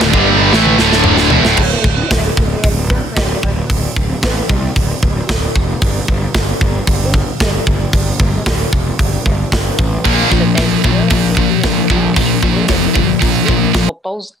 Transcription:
0.00 D1 D2 A2, snare, china
0.14 G1 G2 D3 G3, kick
0.53 A1 A2 E3 A3, snare
0.66 high tom
0.78 D1 D2 A2 D3, snare
0.92 snare
1.04 mid tom
1.18 snare
1.30 E1 E2 B2, floor tom
1.44 D1 D2 A2, snare
1.57 D1, kick, crash
1.84 D1, kick
2.11 D1, kick, snare, open hi-hat
2.37 D1, kick
2.64 D1, kick, open hi-hat
2.90 kick
3.17 D1, kick, snare, open hi-hat
3.43 D1, kick
3.70 D1, kick, open hi-hat
3.96 D1, kick
4.23 A1, kick, snare, open hi-hat
4.49 C2, kick
4.76 D1, kick, open hi-hat
5.03 D1, kick
5.29 D1, kick, snare, open hi-hat
5.56 F1, kick
5.82 G1, kick, open hi-hat
6.08 G1, kick
6.34 G1, kick, snare, open hi-hat
6.61 G1, kick
6.87 G1, kick, open hi-hat
7.14 kick
7.40 G1, kick, snare, open hi-hat
7.67 G1, kick
7.93 G1, kick, open hi-hat
8.20 G1, kick
8.46 D1, kick, snare, open hi-hat
8.72 F1, kick
8.99 G1, kick, open hi-hat
9.26 G1, kick
9.52 G1, kick, snare, open hi-hat
9.79 A1, kick
10.05 A#1 A#2 F3 A#3, kick, open hi-hat
10.32 A#1 A#2 F3, kick
10.58 A#1 A#2 F3, kick, snare, open hi-hat
10.84 A#1 A#2 F3, kick
11.10 A#1 A#2 F3, kick, open hi-hat
11.37 A#2 F3, kick
11.63 A#1 A#2 F3, kick, snare, open hi-hat
11.90 A#1 A#2 F3, kick
12.16 A#1 A#2 F3, kick, open hi-hat
12.43 A#1 A#2 F3, kick
12.68 F1 A#2 F3, kick, snare, open hi-hat
12.95 G1 A#2 F3, kick
13.22 A#1 A#2 F3, kick, open hi-hat
13.48 A#1 A#2 F3, kick
13.74 A#1 A#2 F3, kick, snare, open hi-hat

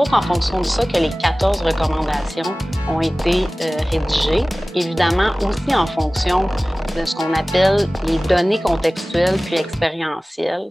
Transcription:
Already playing: E3 A3 B3 F#4
0.05 F#1 C#4 E4 F#4 B4, shekere
0.21 A1, closed hi-hat, shekere
0.34 F#1 A4, kick, closed hi-hat, shekere
0.64 shekere
0.81 F#1, closed hi-hat, shekere
0.94 F#1 E5, snare, closed hi-hat, shekere
1.11 E5, closed hi-hat
1.24 F#5, kick, shekere
1.41 F#1, kick, closed hi-hat, shekere
1.54 closed hi-hat, shekere
1.71 closed hi-hat
1.84 kick, cross-stick, shekere
2.01 F1, shekere
2.13 snare, closed hi-hat, shekere
2.30 closed hi-hat
2.44 C#4 E4 F#4 A4, shekere
2.60 F#1, closed hi-hat, shekere
2.73 C#4 E4 F#4 A4, kick, closed hi-hat, shekere
2.89 cross-stick
3.03 shekere
3.19 E1, closed hi-hat, shekere
3.32 E5, cross-stick, snare, closed hi-hat, shekere
3.49 closed hi-hat
3.52 closed hi-hat
3.58 closed hi-hat, shekere
3.62 closed hi-hat
3.68 closed hi-hat
3.72 closed hi-hat
3.78 F#1, kick, cross-stick, closed hi-hat, shekere
3.91 kick, closed hi-hat, shekere
4.21 shekere
4.38 kick, shekere
4.51 snare, closed hi-hat, shekere
4.68 closed hi-hat
4.81 shekere
4.97 F#2, closed hi-hat, shekere
5.10 F#1, kick, closed hi-hat, shekere
5.40 shekere
5.57 F#1, closed hi-hat, shekere
5.70 F#1 E5, snare, closed hi-hat, shekere
5.87 E5, closed hi-hat
6.00 kick, shekere
6.15 F#1 F#5, kick, closed hi-hat, shekere
6.29 F#5, closed hi-hat, shekere
6.58 kick, cross-stick, shekere
6.76 shekere
6.88 snare, closed hi-hat, shekere
7.05 closed hi-hat
7.18 C#4 E4 F#4 A4, shekere
7.35 F#1, closed hi-hat, shekere
7.48 C#4 E4 F#4 A4 A5, closed hi-hat, shekere
7.65 A5, cross-stick, closed hi-hat, shekere
7.78 shekere
7.95 E1, shekere
8.08 cross-stick, snare, closed hi-hat, shekere
8.24 C#2, closed hi-hat
8.38 shekere
8.54 E5, cross-stick, shekere
8.67 F#1 E5, closed hi-hat, shekere
8.84 closed hi-hat, shekere
8.97 snare, shekere
9.14 C#2, shekere
9.27 snare, closed hi-hat, shekere
9.31 snare
9.35 snare
9.39 snare
9.43 snare, closed hi-hat, shekere
9.57 snare, shekere
9.73 F#1, closed hi-hat, mid tom, shekere

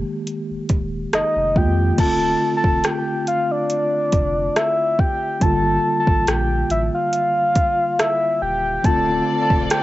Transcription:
Already playing: D#3 G#3 A#3 G4
0.27 closed hi-hat
0.50 D#1
0.69 D#1, kick, closed hi-hat
1.13 F1 D#5, cross-stick, closed hi-hat
1.36 F1
1.55 F2 D#3 G#3 A#3 F4 G5, kick
1.97 D1 D3 A3 C4 A5, kick, closed hi-hat, crash
2.02 F4
2.57 A5
2.64 E1, kick
2.84 G5, cross-stick, closed hi-hat
3.27 F5, closed hi-hat
3.51 D5
3.70 closed hi-hat
4.12 F1, kick, closed hi-hat
4.56 E5, cross-stick, closed hi-hat
4.99 G5, kick
5.40 G1 D3 G3 A#3 A5, kick, closed hi-hat
5.44 F4
6.00 A5
6.07 A1, kick
6.27 A#1 G5, cross-stick, closed hi-hat
6.70 A1 E5, closed hi-hat
6.95 F5
7.13 closed hi-hat
7.55 kick, closed hi-hat
7.99 E5, cross-stick, closed hi-hat
8.42 D#1 G5
8.83 D1 D3 A3 C4 F4 A4 D5 A5, kick, closed hi-hat
8.88 F4
9.42 A5
9.50 E1, kick
9.70 G5, cross-stick, closed hi-hat

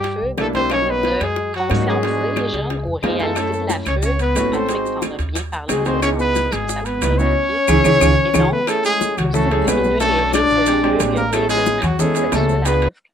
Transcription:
Already playing: G2 G3 G4
0.04 high bongo, high conga, high timbale
0.21 C2, high conga
0.37 B1 G3 A3 A#3 D4 E4 A4, high bongo, low bongo, high conga, high timbale, low timbale, claves
0.53 G3 A#3 C4 D4 E4 C5, high bongo, high conga, high timbale
0.70 F#3 A#3 C#4 D#4 C#5, high bongo, high conga, high timbale, claves
0.87 B3 B4, high bongo, high conga
1.03 high bongo, high conga, high timbale
1.20 F#2 G#3 G#4, high bongo, high conga, high timbale, claves
1.36 high bongo, high conga
1.54 F#3 F#4, high conga, high timbale
1.70 G#2 F#3 A#3 C#4 D#4, high bongo, low bongo, high conga, high timbale, low timbale, claves
1.86 F#3 G#3 A#3 C#4 F#4 G#4, high bongo
2.03 G#3 B3 D4 F#4, high bongo, high conga, high timbale
2.19 high bongo, high conga
2.36 high bongo, high conga, high timbale, claves
2.53 C#2, high bongo, high conga, high timbale
2.70 high bongo, high conga, high timbale
2.86 F2, high conga
3.02 F#2 G#3 B3 D#4 F4, high bongo, low bongo, high conga, high timbale, low timbale, claves
3.19 G#3 A3 B3 D#4 F4 A4, high bongo, high conga, high timbale
3.35 A3 C#4 E4 A4, high bongo, high conga, high timbale, claves, maracas
3.52 high bongo, high conga, maracas
3.69 high bongo, high conga, high timbale, maracas
3.85 C#2 C#4 C#5, high bongo, high conga, high timbale, claves, maracas
4.02 C#4 C#5, high bongo, high conga, maracas
4.19 B3 B4, high conga, high timbale, maracas
4.35 G#1 A3 C#4 E4 F#4, high bongo, low bongo, high conga, high timbale, low timbale, claves, maracas
4.52 A3 C4 C#4 E4 A4, high bongo, maracas
4.56 C5
4.68 C4 D#4 F#4 G#4, high bongo, high conga, high timbale, maracas
4.85 high bongo, high conga, maracas
5.02 high bongo, high conga, high timbale, claves, maracas
5.19 D#2, high bongo, high conga, high timbale, maracas
5.35 high bongo, high conga, high timbale, maracas
5.53 high conga, maracas
5.68 C#2 G#3 C4 D#4 F#4 G#4, high bongo, low bongo, high conga, high timbale, claves, maracas
5.85 C4 D#4 F#4 G#4 C5, high bongo, high conga, high timbale, maracas
6.02 B3 C#4 D#4 E4 G#4 C#5, high bongo, high conga, high timbale, claves, maracas
6.18 B3 B4, high bongo, high conga, maracas
6.35 high bongo, high conga, high timbale, maracas
6.51 G#1 G#3 G#4, high bongo, high conga, high timbale, claves, maracas
6.69 high bongo, high conga, maracas
6.85 B3 B4, high conga, high timbale, maracas
7.02 C#2 B3 D#4 E4 B4, high bongo, low bongo, high conga, high timbale, low timbale, claves, maracas
7.17 B3 C#4 D#4 E4 F#4 C#5, high bongo, high conga, maracas
7.68 C#2 C#4 E4 G#4, low bongo, low conga, high timbale, claves, maracas
7.84 C#4 E4 G#4, low bongo, low conga, high timbale, claves, maracas
8.01 C#2 C#4 F4 G#4, low bongo, low conga, high timbale, claves, maracas
8.34 C#2 C#4 F4 G#4, low bongo, low conga, high timbale, claves, maracas
8.51 B3 B4
8.66 A3 C#4 E4 G#4 A4, high bongo, high conga, high timbale, claves, maracas
8.85 G#3 G#4, high bongo, high conga, high timbale, maracas
9.01 high bongo, high conga, low timbale, maracas
9.17 C#2 F#3 F#4, high bongo, high conga, low conga, high timbale, claves, maracas
9.33 A3 C#4 E4 F#4 A4, high bongo, high conga, low conga, maracas
9.51 A3 C#4 E4 G#4, high bongo, high timbale
9.66 B1 B3 B4, high bongo, low bongo, high conga, high timbale, low timbale, claves, maracas
9.84 high conga, maracas
9.99 A3 C#4 D4 F#4 A4, high bongo, high conga, high timbale, maracas
10.17 high bongo, high conga, high timbale
10.32 D4 D5, high bongo, high conga, high timbale, low timbale, claves, maracas
10.50 A#1, high bongo, high conga, maracas
10.66 G#3 C4 D4 G4, high bongo, high conga, high timbale, maracas
10.83 G#3 C4 D4 G4, high bongo, high timbale
11.00 A1, high bongo, low bongo, high conga, high timbale, low timbale, claves, maracas
11.15 A#3 A#4, high conga, maracas
11.31 A3 B3 C#4 E4 G#4 A4, high bongo, high timbale, claves, maracas
11.49 G#3 G#4, high bongo, high conga, high timbale, maracas
11.66 high bongo, high conga, low timbale, maracas
11.82 E2 F#3 F#4, high bongo, high conga, low conga, high timbale, claves, maracas
11.98 G#3 B3 C#4 E4 G#4 A4, high bongo, high conga, low conga, maracas
12.15 B3 C#4 E4 G#4, high bongo, high timbale, maracas
12.31 C#2 A3 A4, high bongo, low bongo, high conga, high timbale, low timbale, claves, maracas
12.49 high conga, maracas
12.65 B3 D4 F4 G#4 B4, high bongo, high timbale, maracas
12.82 high bongo, high conga, high timbale

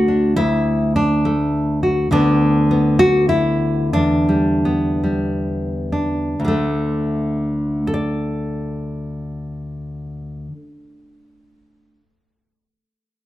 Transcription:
Already playing: D2 D3 A3 F#4
0.08 D4
0.36 D2 E4
0.96 D4
1.25 A3
1.83 F#4
2.11 D2 D3 B3 D4
2.71 B3
2.99 F#4
3.29 E4
3.93 E2 D4
4.29 G3
4.65 B3
5.04 G3
5.92 D4
6.40 D2
6.45 D3 A3
7.87 A4
7.94 D5

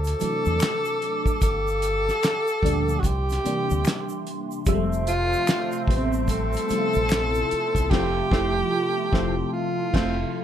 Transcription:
Already playing: D2 F#4 A4 C5 A5 D6
0.04 closed hi-hat, shaker
0.20 C3 E3 F#3 A3 D4, muted fingered electric bass stroke, closed hi-hat, shaker
0.45 E2, shaker
0.60 finger snap, snare, clap, closed hi-hat, shaker
0.85 shaker
1.02 closed hi-hat
1.26 kick, shaker
1.41 G1 G4 A4 F5 G5, kick, closed hi-hat, shaker
1.68 shaker
1.82 closed hi-hat, shaker
2.09 snare, shaker
2.23 finger snap, snare, clap, closed hi-hat, shaker
2.47 shaker
2.63 D2 A#2 F3 G3 A3 D4, kick, closed hi-hat
2.89 shaker
2.99 F#4 E5 C6, kick
3.04 C2 G4, closed hi-hat, shaker
3.30 snare, closed hi-hat, shaker
3.44 C3 E3 G3 A#3 D4, muted fingered electric bass stroke, closed hi-hat, shaker
3.70 D2, shaker
3.85 finger snap, snare, clap, closed hi-hat, shaker
4.09 shaker
4.27 closed hi-hat
4.51 shaker
4.66 F1 C3 F3 G3 G#3 A3 C4 A4 E5 A5, kick, closed hi-hat, shaker
4.74 A3
4.93 shaker
5.07 F4, closed hi-hat, shaker
5.33 shaker
5.47 finger snap, snare, clap, closed hi-hat, shaker
5.72 shaker
5.88 A1 C3 F3 G3 A3 B3, kick, closed hi-hat
5.97 C4
6.13 shaker
6.28 A4, kick, closed hi-hat, shaker
6.53 closed hi-hat, shaker
6.69 C3 F3 G3 A3 E4, muted fingered electric bass stroke, closed hi-hat, shaker
6.78 F4
6.94 A#1, shaker
7.09 finger snap, snare, clap, closed hi-hat, shaker
7.34 shaker
7.51 muted fingered electric bass stroke, closed hi-hat
7.75 C2, kick, closed hi-hat, shaker
7.90 F1 C3 F3 A3 C4 E4 G4, kick, snare, crash
7.99 F4
8.31 F1 C3 F3 A3 C4 E4, kick, snare
9.12 F1 C3 F3 A3 C4 E4, kick, snare
9.53 F4
9.93 F1 C3 F3 A3 C4 F4, kick, snare, crash

